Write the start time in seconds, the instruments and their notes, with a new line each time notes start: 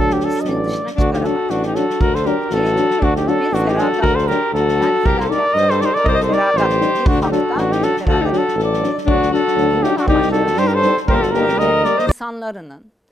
Already playing: tuba D2, euphonium F#3 D4, flugelhorn A4
0.10 flugelhorn G4, snare
0.20 snare
0.24 flugelhorn A4
0.35 snare
0.41 flugelhorn D#5
0.45 tuba A1, flugelhorn D5, snare
0.72 snare
0.87 snare
0.96 tuba D2, alto saxophone D4, flugelhorn F#4, kick
1.13 alto saxophone D#4, flugelhorn G4, snare
1.24 euphonium F#3 D4, alto saxophone F#4, flugelhorn A4, snare
1.49 tuba A1, alto saxophone D4, flugelhorn F#4, snare
1.63 flugelhorn G4, snare
1.67 alto saxophone D#4
1.74 euphonium F#3 D4, alto saxophone F#4, flugelhorn A4, snare
1.90 snare
2.00 tuba D2, alto saxophone F#4, flugelhorn A#4, kick
2.15 alto saxophone A4, flugelhorn C5, snare
2.24 euphonium F#3 D4, alto saxophone G4, flugelhorn A#4, snare
2.50 tuba A1, alto saxophone F#4, flugelhorn A4, snare
2.65 snare
2.75 euphonium F#3 D4, snare
2.91 snare
3.00 tuba D2, alto saxophone D4, flugelhorn F#4, kick
3.16 alto saxophone D#4, flugelhorn G4, snare
3.25 euphonium F#3 D4, alto saxophone F#4, flugelhorn A4, snare
3.52 tuba A1, alto saxophone D4, flugelhorn F#4, snare
3.66 alto saxophone D#4, flugelhorn G4, snare
3.76 euphonium F#3, alto saxophone F#4, snare
3.80 euphonium D4, flugelhorn A4
3.93 snare
4.02 tuba D2, alto saxophone F#4, flugelhorn A#4, kick
4.15 alto saxophone A4, flugelhorn C5, snare
4.27 euphonium F#3 D4, alto saxophone G4, flugelhorn A#4, snare
4.53 tuba D2, alto saxophone F#4, flugelhorn A4, snare
4.68 snare
4.80 euphonium F#3 D4, snare
5.04 tuba C2, alto saxophone G4, flugelhorn A#4, kick
5.20 alto saxophone A4, flugelhorn C5, snare
5.29 euphonium G3 D#4, flugelhorn D5, snare
5.34 alto saxophone A#4
5.54 tuba G2, flugelhorn D#5, snare
5.58 alto saxophone C5
5.70 alto saxophone A4, flugelhorn C5, snare
5.79 euphonium G3 D#4, flugelhorn D5, snare
5.85 alto saxophone A#4, flugelhorn C5
5.92 alto saxophone A4, flugelhorn D5, snare
5.99 alto saxophone A#4
6.04 tuba C2, alto saxophone C5, flugelhorn D5 D#5, kick
6.10 alto saxophone A#4 C5
6.14 flugelhorn D#5
6.20 alto saxophone A4, flugelhorn C5, snare
6.29 euphonium G3 D#4, alto saxophone A#4, snare
6.33 flugelhorn D5
6.55 tuba A1, alto saxophone G4, flugelhorn C5, snare
6.70 snare
6.79 euphonium G3 D#4, snare
6.95 snare
7.06 tuba D2, alto saxophone D4, flugelhorn F#4, kick
7.21 alto saxophone D#4, flugelhorn G4, snare
7.29 euphonium F#3 D4, flugelhorn A4, snare
7.33 alto saxophone F#4
7.55 tuba A1, alto saxophone D4, flugelhorn F#4, snare
7.72 alto saxophone D#4, flugelhorn G4, snare
7.81 euphonium F#3 D4, alto saxophone F#4, flugelhorn A4, snare
7.97 snare
8.06 tuba D2, alto saxophone F#4, flugelhorn A4, kick
8.21 alto saxophone D#4, flugelhorn G4
8.31 euphonium F#3 D4, alto saxophone F#4, snare
8.38 flugelhorn A4
8.48 snare
8.55 tuba A1, alto saxophone A4
8.60 flugelhorn D5, snare
8.74 snare
8.81 euphonium F#3 D4, snare
8.98 snare
9.06 tuba D2, euphonium F#3 D4, alto saxophone D4, flugelhorn F#4, kick
9.22 snare
9.30 euphonium F#3 D4, alto saxophone F#4
9.34 flugelhorn A4, snare
9.47 snare
9.54 tuba D2, euphonium F#3, snare
9.59 euphonium D4
9.81 euphonium F#3 D4, alto saxophone D#4, flugelhorn G4, snare
9.97 alto saxophone D4, flugelhorn F#4, snare
10.05 tuba C2, euphonium G3, alto saxophone D#4, flugelhorn G4, kick
10.10 euphonium D#4
10.22 snare
10.32 euphonium G3 D#4, alto saxophone F#4, flugelhorn A4, snare
10.47 snare
10.56 tuba G2, euphonium G3, alto saxophone G4, flugelhorn C5, snare
10.61 euphonium D#4
10.67 alto saxophone G4, flugelhorn A#4
10.74 alto saxophone A4, flugelhorn C5
10.82 euphonium G3 D#4, snare
10.97 snare
11.06 tuba G1, euphonium G3 A#3, alto saxophone G4, flugelhorn A#4, kick
11.10 alto saxophone A4, flugelhorn A#4 C5
11.16 alto saxophone G4
11.21 alto saxophone F#4, flugelhorn A4, snare
11.32 euphonium G3 A#3, alto saxophone G4, flugelhorn A#4, snare
11.49 snare
11.56 tuba D2, euphonium G3 A#3, alto saxophone A#4, flugelhorn D#5, snare
11.83 euphonium G3 A#3, alto saxophone A#4, flugelhorn D5, snare
11.97 alto saxophone C5, flugelhorn D#5, snare
12.07 tuba D#2, flugelhorn D5